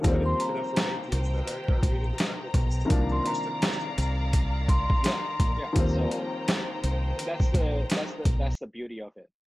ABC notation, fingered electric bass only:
X:1
M:4/4
L:1/16
Q:"Swing 16ths" 1/4=84
K:Eb
V:1 name="Fingered electric bass" clef=bass
E,,2 z4 C,,2 z2 B,,,2 z2 =B,,,2 | C,,2 z4 C,,4- C,, z3 B,,, z | E,,2 z4 C,,2 z2 B,,,2 z2 =B,,,2 |]